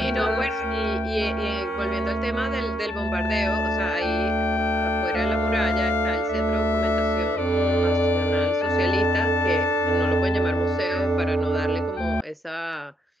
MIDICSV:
0, 0, Header, 1, 5, 480
1, 0, Start_track
1, 0, Key_signature, -1, "minor"
1, 0, Tempo, 1140684
1, 1213, Time_signature, 4, 2, 24, 8
1, 2169, Tempo, 1113173
1, 3129, Tempo, 1234568
1, 3609, Tempo, 1169591
1, 4089, Tempo, 1092896
1, 5152, End_track
2, 0, Start_track
2, 0, Title_t, "Clarinet"
2, 0, Program_c, 0, 71
2, 0, Note_on_c, 0, 79, 92
2, 974, Note_off_c, 0, 79, 0
2, 1213, Note_on_c, 0, 81, 105
2, 1691, Note_on_c, 0, 79, 102
2, 1697, Note_off_c, 0, 81, 0
2, 2168, Note_on_c, 0, 77, 118
2, 2175, Note_off_c, 0, 79, 0
2, 2654, Note_off_c, 0, 77, 0
2, 2658, Note_on_c, 0, 76, 111
2, 3127, Note_on_c, 0, 74, 109
2, 3133, Note_off_c, 0, 76, 0
2, 3610, Note_on_c, 0, 81, 111
2, 3616, Note_off_c, 0, 74, 0
2, 4811, Note_off_c, 0, 81, 0
2, 5049, Note_on_c, 0, 79, 120
2, 5152, Note_off_c, 0, 79, 0
2, 5152, End_track
3, 0, Start_track
3, 0, Title_t, "Alto saxophone"
3, 0, Program_c, 1, 65
3, 12, Note_on_c, 1, 70, 63
3, 429, Note_off_c, 1, 70, 0
3, 501, Note_on_c, 1, 70, 57
3, 969, Note_off_c, 1, 70, 0
3, 982, Note_on_c, 1, 70, 60
3, 1212, Note_off_c, 1, 70, 0
3, 1459, Note_on_c, 1, 69, 57
3, 1922, Note_off_c, 1, 69, 0
3, 1927, Note_on_c, 1, 69, 67
3, 2402, Note_off_c, 1, 69, 0
3, 2417, Note_on_c, 1, 69, 73
3, 2883, Note_off_c, 1, 69, 0
3, 2896, Note_on_c, 1, 69, 68
3, 3126, Note_off_c, 1, 69, 0
3, 3129, Note_on_c, 1, 69, 68
3, 3359, Note_off_c, 1, 69, 0
3, 3366, Note_on_c, 1, 69, 66
3, 3844, Note_off_c, 1, 69, 0
3, 3850, Note_on_c, 1, 69, 72
3, 4263, Note_off_c, 1, 69, 0
3, 4338, Note_on_c, 1, 69, 70
3, 4802, Note_off_c, 1, 69, 0
3, 4817, Note_on_c, 1, 69, 67
3, 5048, Note_off_c, 1, 69, 0
3, 5152, End_track
4, 0, Start_track
4, 0, Title_t, "Tenor saxophone"
4, 0, Program_c, 2, 66
4, 10, Note_on_c, 2, 61, 63
4, 422, Note_off_c, 2, 61, 0
4, 493, Note_on_c, 2, 61, 65
4, 966, Note_off_c, 2, 61, 0
4, 978, Note_on_c, 2, 61, 61
4, 1210, Note_off_c, 2, 61, 0
4, 1453, Note_on_c, 2, 62, 67
4, 1919, Note_off_c, 2, 62, 0
4, 1928, Note_on_c, 2, 62, 71
4, 2403, Note_off_c, 2, 62, 0
4, 2413, Note_on_c, 2, 62, 74
4, 2880, Note_off_c, 2, 62, 0
4, 2886, Note_on_c, 2, 62, 72
4, 3120, Note_off_c, 2, 62, 0
4, 3122, Note_on_c, 2, 62, 70
4, 3355, Note_off_c, 2, 62, 0
4, 3362, Note_on_c, 2, 62, 78
4, 3841, Note_off_c, 2, 62, 0
4, 3849, Note_on_c, 2, 62, 83
4, 4257, Note_off_c, 2, 62, 0
4, 4332, Note_on_c, 2, 62, 83
4, 4799, Note_off_c, 2, 62, 0
4, 4808, Note_on_c, 2, 62, 74
4, 5043, Note_off_c, 2, 62, 0
4, 5152, End_track
5, 0, Start_track
5, 0, Title_t, "Bass clarinet"
5, 0, Program_c, 3, 71
5, 0, Note_on_c, 3, 38, 76
5, 191, Note_off_c, 3, 38, 0
5, 248, Note_on_c, 3, 38, 75
5, 675, Note_off_c, 3, 38, 0
5, 731, Note_on_c, 3, 38, 73
5, 1156, Note_off_c, 3, 38, 0
5, 1213, Note_on_c, 3, 38, 84
5, 1630, Note_off_c, 3, 38, 0
5, 1686, Note_on_c, 3, 38, 80
5, 2110, Note_off_c, 3, 38, 0
5, 2167, Note_on_c, 3, 38, 89
5, 2596, Note_off_c, 3, 38, 0
5, 2657, Note_on_c, 3, 38, 85
5, 3073, Note_off_c, 3, 38, 0
5, 3127, Note_on_c, 3, 41, 94
5, 3551, Note_off_c, 3, 41, 0
5, 3607, Note_on_c, 3, 41, 88
5, 4032, Note_off_c, 3, 41, 0
5, 4090, Note_on_c, 3, 41, 100
5, 4518, Note_off_c, 3, 41, 0
5, 4576, Note_on_c, 3, 41, 93
5, 4994, Note_off_c, 3, 41, 0
5, 5048, Note_on_c, 3, 38, 100
5, 5152, Note_off_c, 3, 38, 0
5, 5152, End_track
0, 0, End_of_file